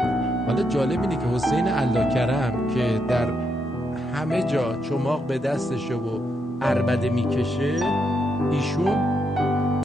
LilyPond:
<<
  \new Staff \with { instrumentName = "Grand piano" } { \time 3/4 \key e \minor \tempo 4 = 55 fis''4. g''8 e''8. dis''16 | dis''4 e''4 r4 | \key g \major d''4 a''4 g''8 fis''8 | }
  \new Staff \with { instrumentName = "Grand piano" } { \clef bass \time 3/4 \key e \minor b,,8 <a fis'>8 c,8 <a e'>8 b,,8 <a fis'>8 | e,8 b,8 <e g g'>8 e8 <e g g'>8 b,8 | \key g \major <g,, g,>8 <d b g'>8 <g,, g,>8 <d b g'>8 <g,, g,>8 <d b g'>8 | }
>>